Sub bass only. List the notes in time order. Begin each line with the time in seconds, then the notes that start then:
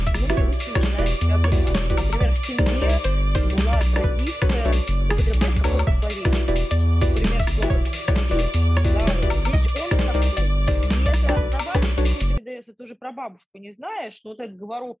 Already playing: E1
0.14 G1
0.37 E1
0.98 E1
1.21 E2
1.52 E2
1.67 E1
1.97 G1
2.20 C2
2.81 C2
3.04 G1
3.35 G1
3.50 C2
3.81 B1
4.04 B1
4.65 B1
4.88 F#1
5.18 F#1
5.34 B1
5.64 D2
5.87 E1
6.48 E1
6.71 E2
7.01 E2
7.17 E1
7.47 G1
7.70 E1
8.31 E1
8.54 E2
8.84 E2
8.99 E1
9.30 G1
9.53 C2
10.14 C2
10.37 G1
10.68 G1
10.83 C2
11.13 B1
11.36 B1
11.97 B1
12.20 F#1